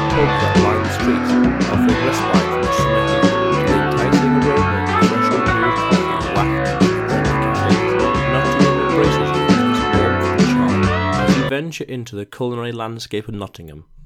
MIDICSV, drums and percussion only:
0, 0, Header, 1, 2, 480
1, 0, Start_track
1, 0, Tempo, 446761
1, 114, Time_signature, 4, 2, 24, 8
1, 12347, End_track
2, 0, Start_track
2, 0, Title_t, "Drums"
2, 106, Note_on_c, 9, 51, 78
2, 109, Note_on_c, 9, 36, 90
2, 214, Note_off_c, 9, 51, 0
2, 216, Note_off_c, 9, 36, 0
2, 427, Note_on_c, 9, 51, 67
2, 434, Note_on_c, 9, 38, 37
2, 534, Note_off_c, 9, 51, 0
2, 541, Note_off_c, 9, 38, 0
2, 590, Note_on_c, 9, 51, 85
2, 591, Note_on_c, 9, 36, 88
2, 598, Note_on_c, 9, 38, 112
2, 698, Note_off_c, 9, 36, 0
2, 698, Note_off_c, 9, 51, 0
2, 705, Note_off_c, 9, 38, 0
2, 906, Note_on_c, 9, 51, 67
2, 913, Note_on_c, 9, 38, 36
2, 1013, Note_off_c, 9, 51, 0
2, 1020, Note_off_c, 9, 38, 0
2, 1068, Note_on_c, 9, 51, 77
2, 1070, Note_on_c, 9, 36, 75
2, 1175, Note_off_c, 9, 51, 0
2, 1177, Note_off_c, 9, 36, 0
2, 1389, Note_on_c, 9, 51, 61
2, 1396, Note_on_c, 9, 38, 35
2, 1496, Note_off_c, 9, 51, 0
2, 1504, Note_off_c, 9, 38, 0
2, 1549, Note_on_c, 9, 36, 90
2, 1549, Note_on_c, 9, 48, 68
2, 1656, Note_off_c, 9, 36, 0
2, 1657, Note_off_c, 9, 48, 0
2, 1718, Note_on_c, 9, 38, 73
2, 1826, Note_off_c, 9, 38, 0
2, 1864, Note_on_c, 9, 43, 103
2, 1972, Note_off_c, 9, 43, 0
2, 2027, Note_on_c, 9, 49, 92
2, 2028, Note_on_c, 9, 36, 96
2, 2035, Note_on_c, 9, 38, 32
2, 2135, Note_off_c, 9, 36, 0
2, 2135, Note_off_c, 9, 49, 0
2, 2142, Note_off_c, 9, 38, 0
2, 2344, Note_on_c, 9, 42, 59
2, 2351, Note_on_c, 9, 38, 32
2, 2451, Note_off_c, 9, 42, 0
2, 2459, Note_off_c, 9, 38, 0
2, 2507, Note_on_c, 9, 42, 81
2, 2514, Note_on_c, 9, 38, 104
2, 2614, Note_off_c, 9, 42, 0
2, 2622, Note_off_c, 9, 38, 0
2, 2822, Note_on_c, 9, 42, 63
2, 2824, Note_on_c, 9, 36, 78
2, 2830, Note_on_c, 9, 38, 36
2, 2929, Note_off_c, 9, 42, 0
2, 2932, Note_off_c, 9, 36, 0
2, 2937, Note_off_c, 9, 38, 0
2, 2984, Note_on_c, 9, 42, 75
2, 2986, Note_on_c, 9, 36, 100
2, 2991, Note_on_c, 9, 38, 33
2, 3091, Note_off_c, 9, 42, 0
2, 3094, Note_off_c, 9, 36, 0
2, 3099, Note_off_c, 9, 38, 0
2, 3302, Note_on_c, 9, 42, 66
2, 3309, Note_on_c, 9, 38, 33
2, 3409, Note_off_c, 9, 42, 0
2, 3417, Note_off_c, 9, 38, 0
2, 3462, Note_on_c, 9, 42, 89
2, 3469, Note_on_c, 9, 38, 105
2, 3569, Note_off_c, 9, 42, 0
2, 3577, Note_off_c, 9, 38, 0
2, 3782, Note_on_c, 9, 42, 61
2, 3790, Note_on_c, 9, 38, 34
2, 3890, Note_off_c, 9, 42, 0
2, 3897, Note_off_c, 9, 38, 0
2, 3944, Note_on_c, 9, 42, 83
2, 3948, Note_on_c, 9, 36, 100
2, 3952, Note_on_c, 9, 38, 32
2, 4052, Note_off_c, 9, 42, 0
2, 4055, Note_off_c, 9, 36, 0
2, 4059, Note_off_c, 9, 38, 0
2, 4267, Note_on_c, 9, 42, 60
2, 4274, Note_on_c, 9, 38, 34
2, 4374, Note_off_c, 9, 42, 0
2, 4382, Note_off_c, 9, 38, 0
2, 4427, Note_on_c, 9, 42, 74
2, 4434, Note_on_c, 9, 38, 109
2, 4534, Note_off_c, 9, 42, 0
2, 4542, Note_off_c, 9, 38, 0
2, 4746, Note_on_c, 9, 36, 78
2, 4747, Note_on_c, 9, 42, 59
2, 4755, Note_on_c, 9, 38, 32
2, 4853, Note_off_c, 9, 36, 0
2, 4855, Note_off_c, 9, 42, 0
2, 4862, Note_off_c, 9, 38, 0
2, 4905, Note_on_c, 9, 42, 72
2, 4908, Note_on_c, 9, 36, 90
2, 4912, Note_on_c, 9, 38, 31
2, 5012, Note_off_c, 9, 42, 0
2, 5015, Note_off_c, 9, 36, 0
2, 5020, Note_off_c, 9, 38, 0
2, 5225, Note_on_c, 9, 42, 56
2, 5232, Note_on_c, 9, 38, 34
2, 5332, Note_off_c, 9, 42, 0
2, 5340, Note_off_c, 9, 38, 0
2, 5384, Note_on_c, 9, 42, 76
2, 5392, Note_on_c, 9, 38, 108
2, 5492, Note_off_c, 9, 42, 0
2, 5499, Note_off_c, 9, 38, 0
2, 5702, Note_on_c, 9, 42, 58
2, 5709, Note_on_c, 9, 38, 34
2, 5809, Note_off_c, 9, 42, 0
2, 5817, Note_off_c, 9, 38, 0
2, 5867, Note_on_c, 9, 42, 80
2, 5869, Note_on_c, 9, 36, 107
2, 5874, Note_on_c, 9, 38, 32
2, 5974, Note_off_c, 9, 42, 0
2, 5977, Note_off_c, 9, 36, 0
2, 5982, Note_off_c, 9, 38, 0
2, 6186, Note_on_c, 9, 42, 65
2, 6193, Note_on_c, 9, 38, 32
2, 6293, Note_off_c, 9, 42, 0
2, 6301, Note_off_c, 9, 38, 0
2, 6349, Note_on_c, 9, 42, 80
2, 6356, Note_on_c, 9, 38, 99
2, 6456, Note_off_c, 9, 42, 0
2, 6464, Note_off_c, 9, 38, 0
2, 6667, Note_on_c, 9, 36, 74
2, 6667, Note_on_c, 9, 42, 68
2, 6675, Note_on_c, 9, 38, 32
2, 6774, Note_off_c, 9, 36, 0
2, 6775, Note_off_c, 9, 42, 0
2, 6782, Note_off_c, 9, 38, 0
2, 6830, Note_on_c, 9, 36, 99
2, 6830, Note_on_c, 9, 42, 72
2, 6837, Note_on_c, 9, 38, 31
2, 6937, Note_off_c, 9, 36, 0
2, 6937, Note_off_c, 9, 42, 0
2, 6944, Note_off_c, 9, 38, 0
2, 7147, Note_on_c, 9, 42, 65
2, 7154, Note_on_c, 9, 38, 35
2, 7254, Note_off_c, 9, 42, 0
2, 7262, Note_off_c, 9, 38, 0
2, 7307, Note_on_c, 9, 42, 84
2, 7315, Note_on_c, 9, 38, 116
2, 7415, Note_off_c, 9, 42, 0
2, 7422, Note_off_c, 9, 38, 0
2, 7627, Note_on_c, 9, 42, 61
2, 7635, Note_on_c, 9, 38, 33
2, 7735, Note_off_c, 9, 42, 0
2, 7742, Note_off_c, 9, 38, 0
2, 7785, Note_on_c, 9, 42, 78
2, 7790, Note_on_c, 9, 36, 109
2, 7792, Note_on_c, 9, 38, 35
2, 7892, Note_off_c, 9, 42, 0
2, 7897, Note_off_c, 9, 36, 0
2, 7900, Note_off_c, 9, 38, 0
2, 8106, Note_on_c, 9, 42, 61
2, 8114, Note_on_c, 9, 38, 33
2, 8214, Note_off_c, 9, 42, 0
2, 8221, Note_off_c, 9, 38, 0
2, 8265, Note_on_c, 9, 42, 80
2, 8272, Note_on_c, 9, 38, 101
2, 8372, Note_off_c, 9, 42, 0
2, 8380, Note_off_c, 9, 38, 0
2, 8587, Note_on_c, 9, 36, 78
2, 8588, Note_on_c, 9, 42, 61
2, 8595, Note_on_c, 9, 38, 34
2, 8694, Note_off_c, 9, 36, 0
2, 8695, Note_off_c, 9, 42, 0
2, 8703, Note_off_c, 9, 38, 0
2, 8749, Note_on_c, 9, 42, 66
2, 8752, Note_on_c, 9, 36, 99
2, 8756, Note_on_c, 9, 38, 29
2, 8856, Note_off_c, 9, 42, 0
2, 8859, Note_off_c, 9, 36, 0
2, 8864, Note_off_c, 9, 38, 0
2, 9071, Note_on_c, 9, 42, 52
2, 9079, Note_on_c, 9, 38, 32
2, 9179, Note_off_c, 9, 42, 0
2, 9186, Note_off_c, 9, 38, 0
2, 9230, Note_on_c, 9, 42, 78
2, 9238, Note_on_c, 9, 38, 114
2, 9338, Note_off_c, 9, 42, 0
2, 9345, Note_off_c, 9, 38, 0
2, 9552, Note_on_c, 9, 42, 59
2, 9559, Note_on_c, 9, 38, 33
2, 9659, Note_off_c, 9, 42, 0
2, 9667, Note_off_c, 9, 38, 0
2, 9710, Note_on_c, 9, 42, 76
2, 9711, Note_on_c, 9, 36, 110
2, 9718, Note_on_c, 9, 38, 32
2, 9818, Note_off_c, 9, 42, 0
2, 9819, Note_off_c, 9, 36, 0
2, 9825, Note_off_c, 9, 38, 0
2, 10030, Note_on_c, 9, 42, 59
2, 10037, Note_on_c, 9, 38, 33
2, 10137, Note_off_c, 9, 42, 0
2, 10145, Note_off_c, 9, 38, 0
2, 10187, Note_on_c, 9, 42, 81
2, 10194, Note_on_c, 9, 38, 107
2, 10294, Note_off_c, 9, 42, 0
2, 10302, Note_off_c, 9, 38, 0
2, 10509, Note_on_c, 9, 36, 77
2, 10510, Note_on_c, 9, 42, 57
2, 10517, Note_on_c, 9, 38, 34
2, 10617, Note_off_c, 9, 36, 0
2, 10617, Note_off_c, 9, 42, 0
2, 10625, Note_off_c, 9, 38, 0
2, 10669, Note_on_c, 9, 42, 70
2, 10672, Note_on_c, 9, 36, 105
2, 10677, Note_on_c, 9, 38, 30
2, 10776, Note_off_c, 9, 42, 0
2, 10780, Note_off_c, 9, 36, 0
2, 10784, Note_off_c, 9, 38, 0
2, 10992, Note_on_c, 9, 42, 57
2, 10999, Note_on_c, 9, 38, 35
2, 11099, Note_off_c, 9, 42, 0
2, 11107, Note_off_c, 9, 38, 0
2, 11155, Note_on_c, 9, 42, 89
2, 11162, Note_on_c, 9, 38, 108
2, 11262, Note_off_c, 9, 42, 0
2, 11270, Note_off_c, 9, 38, 0
2, 11475, Note_on_c, 9, 42, 60
2, 11483, Note_on_c, 9, 38, 35
2, 11583, Note_off_c, 9, 42, 0
2, 11590, Note_off_c, 9, 38, 0
2, 11635, Note_on_c, 9, 42, 83
2, 11637, Note_on_c, 9, 36, 101
2, 11642, Note_on_c, 9, 38, 30
2, 11742, Note_off_c, 9, 42, 0
2, 11744, Note_off_c, 9, 36, 0
2, 11750, Note_off_c, 9, 38, 0
2, 11952, Note_on_c, 9, 42, 63
2, 11960, Note_on_c, 9, 38, 35
2, 12060, Note_off_c, 9, 42, 0
2, 12067, Note_off_c, 9, 38, 0
2, 12116, Note_on_c, 9, 42, 81
2, 12123, Note_on_c, 9, 38, 97
2, 12223, Note_off_c, 9, 42, 0
2, 12231, Note_off_c, 9, 38, 0
2, 12347, End_track
0, 0, End_of_file